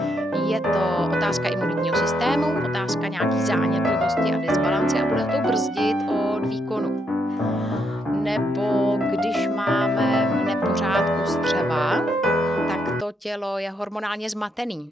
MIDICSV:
0, 0, Header, 1, 2, 480
1, 0, Start_track
1, 0, Key_signature, 0, "major"
1, 0, Tempo, 643777
1, 469, Time_signature, 2, 2, 24, 8
1, 9697, End_track
2, 0, Start_track
2, 0, Title_t, "Upright piano"
2, 0, Program_c, 0, 0
2, 0, Note_on_c, 0, 76, 74
2, 10, Note_on_c, 0, 43, 56
2, 118, Note_off_c, 0, 76, 0
2, 129, Note_on_c, 0, 74, 65
2, 205, Note_off_c, 0, 43, 0
2, 239, Note_off_c, 0, 74, 0
2, 242, Note_on_c, 0, 52, 36
2, 242, Note_on_c, 0, 72, 65
2, 246, Note_on_c, 0, 55, 31
2, 251, Note_on_c, 0, 60, 39
2, 371, Note_off_c, 0, 52, 0
2, 374, Note_off_c, 0, 55, 0
2, 377, Note_off_c, 0, 60, 0
2, 476, Note_off_c, 0, 72, 0
2, 477, Note_on_c, 0, 74, 80
2, 478, Note_on_c, 0, 40, 76
2, 494, Note_on_c, 0, 56, 47
2, 596, Control_c, 0, 64, 127
2, 619, Note_off_c, 0, 56, 0
2, 678, Note_off_c, 0, 40, 0
2, 720, Note_on_c, 0, 52, 43
2, 721, Note_on_c, 0, 56, 43
2, 728, Note_on_c, 0, 62, 40
2, 833, Note_off_c, 0, 74, 0
2, 841, Note_on_c, 0, 71, 76
2, 849, Note_off_c, 0, 52, 0
2, 850, Note_off_c, 0, 56, 0
2, 854, Note_off_c, 0, 62, 0
2, 959, Control_c, 0, 64, 0
2, 960, Note_on_c, 0, 47, 55
2, 1075, Note_off_c, 0, 71, 0
2, 1087, Note_on_c, 0, 74, 70
2, 1159, Note_off_c, 0, 47, 0
2, 1197, Note_off_c, 0, 74, 0
2, 1200, Note_on_c, 0, 71, 62
2, 1201, Note_on_c, 0, 52, 43
2, 1207, Note_on_c, 0, 56, 35
2, 1208, Note_on_c, 0, 62, 41
2, 1314, Note_off_c, 0, 71, 0
2, 1323, Note_on_c, 0, 72, 65
2, 1329, Note_off_c, 0, 52, 0
2, 1333, Note_off_c, 0, 56, 0
2, 1334, Note_off_c, 0, 62, 0
2, 1435, Note_off_c, 0, 72, 0
2, 1436, Note_on_c, 0, 71, 81
2, 1438, Note_on_c, 0, 40, 73
2, 1452, Note_on_c, 0, 56, 49
2, 1555, Control_c, 0, 64, 127
2, 1576, Note_off_c, 0, 56, 0
2, 1637, Note_off_c, 0, 40, 0
2, 1680, Note_on_c, 0, 52, 40
2, 1685, Note_on_c, 0, 56, 45
2, 1687, Note_on_c, 0, 62, 47
2, 1808, Note_off_c, 0, 52, 0
2, 1812, Note_off_c, 0, 56, 0
2, 1813, Note_off_c, 0, 62, 0
2, 1906, Note_on_c, 0, 47, 69
2, 1913, Control_c, 0, 64, 0
2, 2110, Note_off_c, 0, 47, 0
2, 2149, Note_on_c, 0, 52, 41
2, 2149, Note_on_c, 0, 56, 43
2, 2150, Note_off_c, 0, 71, 0
2, 2152, Note_on_c, 0, 62, 49
2, 2279, Note_off_c, 0, 56, 0
2, 2280, Note_off_c, 0, 52, 0
2, 2281, Note_off_c, 0, 62, 0
2, 2386, Note_on_c, 0, 45, 80
2, 2400, Note_on_c, 0, 60, 58
2, 2520, Control_c, 0, 64, 127
2, 2527, Note_off_c, 0, 60, 0
2, 2588, Note_off_c, 0, 45, 0
2, 2625, Note_on_c, 0, 52, 44
2, 2626, Note_on_c, 0, 57, 47
2, 2632, Note_on_c, 0, 60, 49
2, 2756, Note_off_c, 0, 52, 0
2, 2757, Note_off_c, 0, 57, 0
2, 2761, Note_off_c, 0, 60, 0
2, 2867, Note_on_c, 0, 40, 65
2, 2868, Control_c, 0, 64, 0
2, 2869, Note_on_c, 0, 76, 86
2, 2985, Note_off_c, 0, 76, 0
2, 2991, Note_on_c, 0, 77, 84
2, 3068, Note_off_c, 0, 40, 0
2, 3106, Note_off_c, 0, 77, 0
2, 3108, Note_on_c, 0, 76, 72
2, 3109, Note_on_c, 0, 52, 40
2, 3110, Note_on_c, 0, 57, 44
2, 3112, Note_on_c, 0, 60, 51
2, 3238, Note_off_c, 0, 52, 0
2, 3239, Note_off_c, 0, 57, 0
2, 3241, Note_off_c, 0, 60, 0
2, 3340, Note_on_c, 0, 38, 87
2, 3341, Note_on_c, 0, 74, 88
2, 3344, Note_off_c, 0, 76, 0
2, 3358, Note_on_c, 0, 54, 57
2, 3455, Note_on_c, 0, 76, 71
2, 3460, Note_off_c, 0, 74, 0
2, 3485, Note_off_c, 0, 54, 0
2, 3488, Control_c, 0, 64, 127
2, 3544, Note_off_c, 0, 38, 0
2, 3574, Note_on_c, 0, 54, 44
2, 3580, Note_on_c, 0, 60, 40
2, 3580, Note_on_c, 0, 62, 53
2, 3687, Note_on_c, 0, 74, 68
2, 3697, Note_off_c, 0, 76, 0
2, 3707, Note_off_c, 0, 54, 0
2, 3712, Note_off_c, 0, 60, 0
2, 3712, Note_off_c, 0, 62, 0
2, 3815, Note_on_c, 0, 45, 60
2, 3829, Control_c, 0, 64, 0
2, 3934, Note_off_c, 0, 74, 0
2, 3943, Note_on_c, 0, 76, 66
2, 4022, Note_off_c, 0, 45, 0
2, 4058, Note_on_c, 0, 78, 76
2, 4059, Note_on_c, 0, 54, 42
2, 4063, Note_off_c, 0, 76, 0
2, 4064, Note_on_c, 0, 60, 40
2, 4067, Note_on_c, 0, 62, 45
2, 4193, Note_off_c, 0, 54, 0
2, 4196, Note_off_c, 0, 60, 0
2, 4198, Note_off_c, 0, 62, 0
2, 4301, Note_off_c, 0, 78, 0
2, 4303, Note_on_c, 0, 79, 81
2, 4304, Note_on_c, 0, 43, 71
2, 4447, Control_c, 0, 64, 127
2, 4509, Note_off_c, 0, 43, 0
2, 4543, Note_on_c, 0, 55, 41
2, 4549, Note_on_c, 0, 64, 46
2, 4550, Note_on_c, 0, 60, 35
2, 4677, Note_off_c, 0, 55, 0
2, 4681, Note_off_c, 0, 64, 0
2, 4682, Note_off_c, 0, 60, 0
2, 4788, Note_on_c, 0, 48, 50
2, 4795, Control_c, 0, 64, 0
2, 4993, Note_off_c, 0, 48, 0
2, 5040, Note_on_c, 0, 55, 37
2, 5042, Note_on_c, 0, 60, 38
2, 5044, Note_on_c, 0, 64, 37
2, 5169, Note_off_c, 0, 55, 0
2, 5171, Note_off_c, 0, 60, 0
2, 5172, Note_off_c, 0, 64, 0
2, 5274, Note_on_c, 0, 43, 62
2, 5288, Note_on_c, 0, 59, 43
2, 5416, Note_off_c, 0, 59, 0
2, 5424, Control_c, 0, 64, 127
2, 5477, Note_off_c, 0, 43, 0
2, 5511, Note_on_c, 0, 45, 52
2, 5515, Note_on_c, 0, 33, 49
2, 5692, Note_off_c, 0, 45, 0
2, 5694, Note_off_c, 0, 33, 0
2, 5752, Note_off_c, 0, 79, 0
2, 5753, Note_on_c, 0, 35, 52
2, 5755, Note_on_c, 0, 47, 52
2, 5761, Control_c, 0, 64, 0
2, 5934, Note_off_c, 0, 35, 0
2, 5935, Note_off_c, 0, 47, 0
2, 6004, Note_on_c, 0, 50, 53
2, 6005, Note_on_c, 0, 38, 59
2, 6182, Note_off_c, 0, 38, 0
2, 6182, Note_off_c, 0, 50, 0
2, 6236, Note_on_c, 0, 48, 73
2, 6250, Note_on_c, 0, 64, 48
2, 6378, Note_off_c, 0, 64, 0
2, 6402, Control_c, 0, 64, 127
2, 6441, Note_off_c, 0, 48, 0
2, 6484, Note_on_c, 0, 55, 42
2, 6486, Note_on_c, 0, 60, 43
2, 6488, Note_on_c, 0, 64, 45
2, 6614, Note_off_c, 0, 55, 0
2, 6616, Note_off_c, 0, 60, 0
2, 6617, Note_off_c, 0, 64, 0
2, 6715, Note_on_c, 0, 76, 65
2, 6720, Note_on_c, 0, 43, 53
2, 6723, Control_c, 0, 64, 0
2, 6837, Note_off_c, 0, 76, 0
2, 6848, Note_on_c, 0, 77, 74
2, 6924, Note_off_c, 0, 43, 0
2, 6963, Note_off_c, 0, 77, 0
2, 6966, Note_on_c, 0, 55, 31
2, 6968, Note_on_c, 0, 76, 65
2, 6973, Note_on_c, 0, 60, 37
2, 6974, Note_on_c, 0, 64, 37
2, 7096, Note_off_c, 0, 55, 0
2, 7101, Note_off_c, 0, 60, 0
2, 7102, Note_off_c, 0, 64, 0
2, 7203, Note_off_c, 0, 76, 0
2, 7208, Note_on_c, 0, 74, 81
2, 7209, Note_on_c, 0, 48, 68
2, 7224, Note_on_c, 0, 64, 61
2, 7316, Note_on_c, 0, 76, 70
2, 7323, Note_off_c, 0, 74, 0
2, 7352, Control_c, 0, 64, 127
2, 7396, Note_off_c, 0, 48, 0
2, 7406, Note_off_c, 0, 64, 0
2, 7436, Note_on_c, 0, 45, 61
2, 7453, Note_on_c, 0, 60, 64
2, 7545, Note_off_c, 0, 76, 0
2, 7556, Note_on_c, 0, 76, 85
2, 7628, Note_off_c, 0, 45, 0
2, 7638, Note_off_c, 0, 60, 0
2, 7679, Note_on_c, 0, 43, 60
2, 7683, Control_c, 0, 64, 0
2, 7691, Note_on_c, 0, 59, 61
2, 7796, Note_off_c, 0, 76, 0
2, 7801, Note_on_c, 0, 74, 72
2, 7870, Note_off_c, 0, 43, 0
2, 7877, Note_off_c, 0, 59, 0
2, 7919, Note_off_c, 0, 74, 0
2, 7919, Note_on_c, 0, 72, 66
2, 7920, Note_on_c, 0, 41, 58
2, 7930, Note_on_c, 0, 57, 67
2, 8110, Note_off_c, 0, 41, 0
2, 8116, Note_off_c, 0, 57, 0
2, 8157, Note_off_c, 0, 72, 0
2, 8160, Note_on_c, 0, 74, 97
2, 8161, Note_on_c, 0, 40, 79
2, 8179, Note_on_c, 0, 56, 49
2, 8294, Control_c, 0, 64, 127
2, 8304, Note_off_c, 0, 56, 0
2, 8362, Note_off_c, 0, 40, 0
2, 8403, Note_on_c, 0, 56, 40
2, 8405, Note_on_c, 0, 62, 45
2, 8409, Note_on_c, 0, 64, 52
2, 8517, Note_off_c, 0, 74, 0
2, 8527, Note_on_c, 0, 71, 81
2, 8532, Note_off_c, 0, 56, 0
2, 8534, Note_off_c, 0, 62, 0
2, 8537, Note_off_c, 0, 64, 0
2, 8642, Control_c, 0, 64, 0
2, 8648, Note_on_c, 0, 47, 68
2, 8760, Note_off_c, 0, 71, 0
2, 8770, Note_on_c, 0, 74, 72
2, 8846, Note_off_c, 0, 47, 0
2, 8876, Note_on_c, 0, 71, 67
2, 8877, Note_on_c, 0, 56, 38
2, 8881, Note_off_c, 0, 74, 0
2, 8882, Note_on_c, 0, 62, 43
2, 8886, Note_on_c, 0, 64, 50
2, 8994, Note_off_c, 0, 71, 0
2, 9004, Note_on_c, 0, 72, 81
2, 9008, Note_off_c, 0, 56, 0
2, 9011, Note_off_c, 0, 62, 0
2, 9014, Note_off_c, 0, 64, 0
2, 9118, Note_off_c, 0, 72, 0
2, 9122, Note_on_c, 0, 71, 91
2, 9125, Note_on_c, 0, 40, 79
2, 9137, Note_on_c, 0, 56, 59
2, 9262, Note_off_c, 0, 56, 0
2, 9268, Control_c, 0, 64, 127
2, 9323, Note_off_c, 0, 40, 0
2, 9365, Note_on_c, 0, 56, 54
2, 9369, Note_on_c, 0, 62, 52
2, 9373, Note_on_c, 0, 64, 51
2, 9493, Note_off_c, 0, 56, 0
2, 9496, Note_off_c, 0, 62, 0
2, 9499, Note_off_c, 0, 64, 0
2, 9598, Note_on_c, 0, 47, 67
2, 9600, Control_c, 0, 64, 0
2, 9697, Note_off_c, 0, 47, 0
2, 9697, Note_off_c, 0, 71, 0
2, 9697, End_track
0, 0, End_of_file